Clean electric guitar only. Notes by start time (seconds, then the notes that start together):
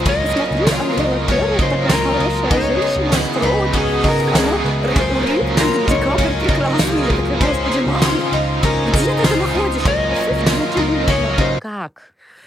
0.09 D#5
0.71 C#5
1.32 C#5
1.62 C5
1.94 A#4
2.54 C#5
3.20 B4
3.46 B4
3.77 G#4
4.08 A#4
4.38 G#4
4.99 C5
5.61 A#4
5.91 C#5
6.84 G#4
7.43 C5
8.65 A#4
8.96 G#4
9.26 C5
9.88 D#5
11.10 C#5
11.41 C5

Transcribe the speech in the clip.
«Посмотри, Анжела Перл, такая хорошая женщина, астролог. Она у рыб будет декабрь прекрасный». Я такая «Господи, мам, где ты это находишь?» «О, В Фейсбуке вылезла». Как?